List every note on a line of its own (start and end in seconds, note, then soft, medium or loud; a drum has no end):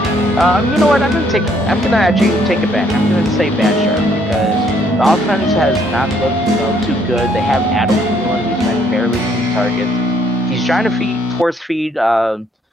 0.04 0.33 E1 medium
0.04 0.38 E2 medium
0.04 0.38 B2 loud
0.04 0.40 E3 medium
0.04 0.38 E3 loud
0.04 0.41 G#3 medium
0.04 0.42 B3 medium
0.04 0.42 E4 medium
0.04 0.37 G#4 medium
0.04 kick loud
0.04 open hi-hat soft
0.38 0.69 E1 medium
0.38 0.72 E2 medium
0.38 0.72 B2 medium
0.38 0.75 E3 medium
0.38 0.60 G#3 medium
0.38 1.49 B4 medium
0.38 kick medium
0.42 0.59 B3 medium
0.42 0.58 E4 medium
0.59 0.77 G#3 medium
0.59 0.77 B3 medium
0.59 0.77 E4 medium
0.75 1.33 E1 medium
0.75 1.07 E2 medium
0.75 1.07 B2 medium
0.75 1.10 E3 medium
0.75 1.12 G#3 medium
0.75 1.12 B3 medium
0.75 1.12 E4 medium
0.75 snare loud
0.75 open hi-hat soft
1.10 1.43 E2 medium
1.10 1.43 B2 medium
1.10 1.65 E3 medium
1.10 1.30 G#3 medium
1.10 1.30 B3 medium
1.10 1.29 E4 medium
1.10 kick medium
1.30 muted distorted electric guitar stroke soft
1.46 1.76 E1 medium
1.46 1.79 E2 medium
1.46 1.79 B2 medium
1.46 1.56 D5 medium
1.46 kick loud
1.46 open hi-hat soft
1.66 2.03 G#3 soft
1.66 2.01 B3 medium
1.66 2.01 E4 medium
1.83 2.11 E1 medium
1.83 2.14 E2 medium
1.83 2.15 B2 medium
1.83 2.19 E5 medium
1.83 kick medium
2.03 muted distorted electric guitar stroke soft
2.18 2.47 E1 medium
2.18 2.50 E2 medium
2.18 2.50 B2 medium
2.18 2.54 E3 medium
2.18 2.56 G#3 medium
2.18 2.55 B3 medium
2.18 2.56 E4 medium
2.18 2.52 D5 medium
2.18 snare loud
2.18 open hi-hat soft
2.53 2.83 G1 medium
2.53 2.85 E2 medium
2.53 2.86 B2 medium
2.53 2.88 E3 medium
2.53 2.74 G#3 medium
2.53 2.72 B3 medium
2.57 2.71 E4 medium
2.72 2.91 G#3 soft
2.72 2.88 B3 medium
2.72 2.87 E4 medium
2.88 3.18 G#1 medium
2.88 3.22 G#2 loud
2.88 3.60 G#2 medium
2.88 3.23 D#3 loud
2.88 3.25 D#3 medium
2.88 3.23 G#3 medium
2.88 3.27 G#3 medium
2.88 3.27 B3 loud
2.88 kick medium
2.88 open hi-hat soft
2.93 3.27 D#4 medium
3.24 3.54 G#1 medium
3.24 3.57 G#2 medium
3.24 3.57 D#3 medium
3.24 3.61 D#3 medium
3.24 3.45 G#3 medium
3.24 3.44 B3 medium
3.24 3.43 D#4 medium
3.24 kick medium
3.44 3.63 G#3 medium
3.44 3.63 B3 medium
3.44 3.63 D#4 medium
3.61 4.18 G#1 medium
3.61 3.93 G#2 medium
3.61 4.32 G#2 medium
3.61 3.93 D#3 medium
3.61 3.96 D#3 medium
3.61 3.97 G#3 loud
3.61 3.97 B3 medium
3.61 3.98 D#4 loud
3.61 3.94 D#5 medium
3.61 snare loud
3.61 open hi-hat soft
3.97 4.29 G#2 medium
3.97 4.15 D#3 medium
3.97 4.29 D#3 medium
3.97 4.15 G#3 medium
3.97 4.15 B3 medium
3.97 4.15 D#4 medium
3.97 4.33 E5 medium
3.97 kick medium
4.16 muted distorted electric guitar stroke soft
4.32 4.61 G#1 medium
4.32 4.65 G#2 medium
4.32 4.65 D#3 medium
4.32 4.69 F#5 loud
4.32 kick medium
4.32 open hi-hat soft
4.51 4.85 G#3 medium
4.51 4.85 B3 medium
4.51 4.85 D#4 medium
4.68 4.96 G#1 medium
4.68 5.00 G#2 medium
4.68 5.01 D#3 medium
4.68 5.04 E5 medium
4.68 kick medium
4.86 muted distorted electric guitar stroke medium
5.04 5.32 G#1 medium
5.04 5.36 G#2 medium
5.04 5.73 G#2 medium
5.04 5.36 D#3 medium
5.04 5.38 D#3 medium
5.04 5.39 G#3 medium
5.04 5.40 B3 medium
5.04 5.40 D#4 medium
5.04 5.41 D5 medium
5.04 snare medium
5.04 open hi-hat soft
5.38 5.67 E1 medium
5.38 5.72 G#2 medium
5.38 5.73 D#3 medium
5.38 5.72 D#3 medium
5.38 5.59 G#3 medium
5.38 5.58 B3 medium
5.38 5.57 D#4 medium
5.38 5.77 D#5 medium
5.58 5.74 G#3 soft
5.58 5.74 B3 medium
5.58 5.73 D#4 medium
5.75 6.03 F1 medium
5.75 6.09 F3 medium
5.75 6.11 G#3 medium
5.75 6.09 C4 medium
5.75 6.11 C4 medium
5.75 6.09 F4 loud
5.75 6.12 F4 medium
5.75 6.13 C5 medium
5.75 kick loud
5.75 open hi-hat soft
6.11 6.39 F1 medium
6.11 6.47 F3 medium
6.11 6.43 F3 medium
6.11 6.29 G#3 medium
6.11 6.43 C4 medium
6.11 6.29 C4 medium
6.11 6.27 F4 medium
6.11 6.79 F5 medium
6.11 kick medium
6.29 6.47 G#3 soft
6.29 6.47 C4 medium
6.29 6.48 F4 medium
6.45 7.03 F1 medium
6.45 6.79 F3 medium
6.45 6.81 F3 medium
6.45 6.82 G#3 medium
6.45 6.79 C4 medium
6.45 6.82 C4 medium
6.45 snare loud
6.45 open hi-hat soft
6.49 6.83 F4 medium
6.82 7.36 F3 medium
6.82 7.14 F3 medium
6.82 7.00 G#3 medium
6.82 7.14 C4 medium
6.82 7.00 C4 medium
6.82 7.00 F4 medium
6.82 kick medium
7.01 muted distorted electric guitar stroke soft
7.17 7.47 F1 medium
7.17 7.50 F3 medium
7.17 7.50 C4 medium
7.17 7.51 G#5 medium
7.17 kick medium
7.17 open hi-hat soft
7.35 7.70 G#3 soft
7.35 7.70 C4 soft
7.35 7.70 F4 medium
7.51 7.82 F1 medium
7.51 7.86 F3 medium
7.51 7.86 C4 medium
7.51 7.85 F#5 medium
7.51 kick medium
7.71 muted distorted electric guitar stroke soft
7.87 8.17 F1 medium
7.87 8.23 F3 medium
7.87 8.21 F3 medium
7.87 8.23 G#3 medium
7.87 8.24 C4 medium
7.87 8.21 C4 medium
7.87 8.24 F4 medium
7.87 8.57 F5 medium
7.87 snare medium
7.87 open hi-hat soft
8.24 8.53 C2 medium
8.24 8.57 F3 medium
8.24 8.42 G#3 medium
8.24 8.57 C4 medium
8.24 8.41 C4 medium
8.24 8.41 F4 medium
8.42 8.59 G#3 soft
8.42 8.58 C4 medium
8.42 8.58 F4 soft
8.58 8.81 B1 medium
8.58 9.11 B2 medium
8.58 9.12 B2 medium
8.58 9.14 F#3 medium
8.58 9.14 B3 medium
8.58 9.15 D4 medium
8.58 kick medium
8.58 snare medium
8.62 9.15 B3 medium
8.62 9.16 F#4 medium
9.11 11.42 B1 medium
9.11 11.42 B2 medium
9.11 11.42 F#3 medium
9.11 11.42 B3 medium
9.11 kick medium
9.11 crash medium
9.15 11.42 B3 medium
9.15 11.42 D4 medium
9.15 11.42 F#4 medium